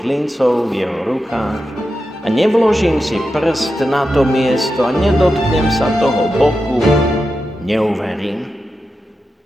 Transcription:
1.29 D2 D3 F5
1.53 G5
1.76 A3 F4 A4 D5 A5
1.90 A#5
2.00 A5
2.12 G5
2.23 A3 F4 A4 D5 A5
2.59 A#5
2.68 D2 D3 A5
2.81 G5
2.92 A#5
3.04 A#5
3.13 A#3 E4 G4 E5 C6
3.26 A#5
3.35 A5
3.48 G5
3.57 A#3 E4 G4 E5 G5
3.69 A#5
3.80 G5
3.92 E5
4.03 C#2 C#3 E5
4.25 G5
4.48 A3 E4 A4 E5 A5
4.60 A#5
4.70 A5
4.83 G5
4.93 D2 D3 A3 A4 D5 F5
5.39 A1 A2 A5
5.61 G5
5.85 A3 A4 D5 F5
6.32 A1 A2 A3 G4 A4 C#5 E5
6.81 D2 D3 A3 F4 A4 D5 F5

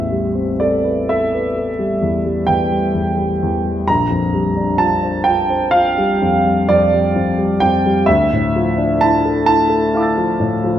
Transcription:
Already playing: A1 E2 E5
0.12 G3
0.35 C4
0.60 A4 D5
0.84 B4
1.09 A4 E5
1.34 B4
1.56 A4
1.79 G3
2.02 E2
2.26 G3
2.47 E2 G5
2.70 G3
2.95 E2
3.17 G3
3.43 E2
3.65 G3
3.88 A#1 A#5
4.11 F2
4.34 G3
4.57 D4
4.78 F4 A5
5.03 C5
5.24 F4 G5
5.50 C5
5.71 F4 F5
5.98 G3
6.22 F2
6.46 G3
6.69 F2 D5
6.93 G3
7.16 F2
7.38 G3
7.60 F2 G5
7.86 G3
8.06 D2 E5
8.33 A2
8.56 F3
8.78 D4
9.01 E4 A5
9.25 A4
9.46 E4 A5
9.70 A4
9.94 E4 F5 D6
10.00 E6 A6
10.18 F3
10.40 A2
10.64 F3

